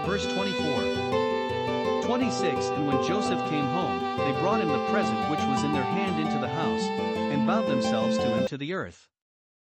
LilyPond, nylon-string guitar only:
\new Staff \with { instrumentName = "Nylon-string guitar" } { \time 12/8 \key e \minor \tempo 4. = 56 << { <b' e''>4 <b' d''>16 <g' b'>16 <a' c''>8 <g' b'>16 <b' d''>16 <a' c''>16 <b' d''>16 <b' e''>8 <g' b'>8 <a' c''>16 <b' d''>16 <b' e''>4~ <b' e''>16 <a' c''>16 | <a' d''>8 <a' c''>8 <c'' e''>16 <d'' fis''>16 <e'' g''>16 <g'' b''>16 <fis'' a''>8 <e'' g''>16 <d'' fis''>4 <b' d''>16 <c'' e''>4 <e'' g''>8 <d'' fis''>16 <c'' e''>16 | } \\ { e,16 <b g'>16 b16 <b g'>16 <b g'>16 b,16 b16 <b g'>16 b,16 <b g'>16 <b g'>16 b16 b,16 <b g'>16 b,16 <b g'>16 <b g'>16 b16 b,16 <b g'>16 b16 <b g'>16 <b g'>16 b,16 | c16 <a e'>16 a16 <a e'>16 <a e'>16 g16 a16 <a e'>16 g16 <a e'>16 <a e'>16 a16 c16 <a e'>16 g16 <a e'>16 <a e'>16 a16 g16 <a e'>16 a16 <a e'>16 <a e'>16 g16 | } >> }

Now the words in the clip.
Verse 24. 26 And when Joseph came home, they brought him the present which was in their hand into the house, and bowed themselves to him to the earth.